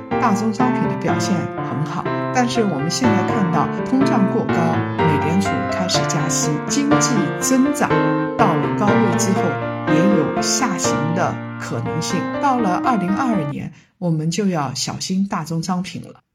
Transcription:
0.11 A#2 A#3 G4 G5
0.60 C3 A3 A5
0.84 G3
1.08 A2 F3 F4
1.58 D3
2.05 C3 C4 E4
2.55 F4
2.79 G4
3.03 A2 D4 F#4 A5
3.29 D3 A#3
3.54 A3
3.78 G3
4.01 C3 A3 E4
4.49 A#2 F#4
4.73 A2
4.99 G2 A#3 G4 A#5
5.22 G5
5.45 C4 F5
5.69 E5
5.94 D3 D4 F4
6.19 C4
6.43 A#3
6.68 A3
6.91 D3 A#3 A#4 D5
7.16 F3
7.41 C4
7.65 D4
7.90 D#3 C4 A4 C5
8.39 D3 A#3
8.63 C3
8.87 A#2 G3 G4 A#4
9.12 A3
9.36 A#3 F4
9.62 D4
9.87 F3 C4 D#4 C5
10.11 A#3
10.36 A3 F4
10.60 C4
10.84 A#2 D4 A#4 D5
11.86 A#3
12.10 C4
12.34 D4
12.59 D#4
12.84 F4
13.08 D#4
13.33 D4

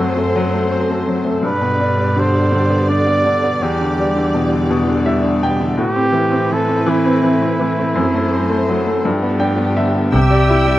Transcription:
Already playing: F#2 F#3 A3 C4 F#4 A4 C5
0.00 F#3
0.17 A3
0.36 F#3
0.53 A3
0.71 C4
0.90 A3
1.08 F#3
1.25 A3
1.43 G2 B2 D3 G4 B4 D5
1.61 B2
1.80 D4
1.98 G3
2.16 D3 C5
2.52 D3
2.70 B3
2.89 D4 D5
3.07 B3
3.25 D3
3.44 B3
3.60 E2 E3 G3 G4
3.81 D3
3.99 G3
4.16 D3
4.34 B2
4.52 D3
4.70 B2
4.88 D3
5.06 G3 E5
5.24 D3
5.43 B2 G5
5.60 D3
5.77 A2 A3 C4 E4 G4 B4
5.96 C4
6.12 E3
6.32 C4
6.51 E3 A4
6.68 C4
6.86 E3 E4
7.06 C4
7.22 E3
7.42 C4
7.60 E3
7.79 C4
7.95 F#2 F#3 C5
8.14 A3
8.32 C4
8.50 A3
8.69 F#3
8.87 A3
9.05 G2 F3 B3 G4
9.23 B3
9.40 D4 G5
9.57 B3
9.76 D3 E5
9.95 B3
10.12 C2 C3 G4 E5 G5 E6
10.30 G3
10.50 E4
10.66 G3

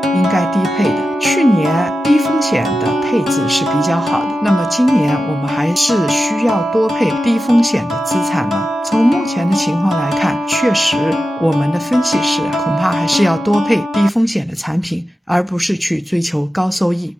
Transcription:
Already playing: E4 F#4
0.03 C#4
0.24 E4
0.65 F#4
0.85 D4
1.25 C#4
1.65 E4
2.05 C#4
2.25 E4
2.65 F#4
2.86 D4
3.26 C#4
3.66 E4
4.06 D4
4.47 E4
4.88 D4
5.08 C#4
5.48 D4
5.89 E4
6.08 D4
6.49 E4
6.89 D4
7.10 C#4
7.49 D4
7.90 E4
8.11 D4
8.51 E4
8.92 D4
9.12 C#4
9.52 D4
9.91 E4
10.11 D4
10.52 E4
10.92 D4
11.12 C#4
11.52 D4
11.93 E4
12.12 D4
12.53 E4
12.92 D4
13.12 C#4
13.53 D4
13.94 E4

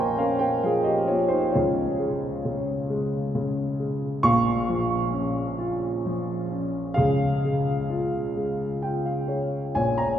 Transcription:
Already playing: A#1 A#2 F3 A#3 A#4 C5 C#5 D#5 F5 G5 G#5 A#5 C6 C#6
0.17 C#4 A#4 F5
0.39 A#4 G5
0.63 F3 G#4 F5
0.84 G4 D#5
1.08 A#3 F4 C#5
1.28 D#4 C5
1.52 C#2 C#3 F4 C#5
2.00 G#3
2.45 C#3
2.90 G#3
3.35 C#3
3.80 G#3
4.23 A#1 A#2 F5 C#6
4.69 F3
5.13 C#4
5.58 F4
6.06 F3
6.51 C#4
6.94 C#2 C#3 G#4 F5
7.45 G#3
7.90 F4
8.36 G#3
8.82 F4 G5
9.06 F5
9.28 G#3 C#5
9.75 A#1 A#2 C#5 G#5
9.98 C#5 A#5

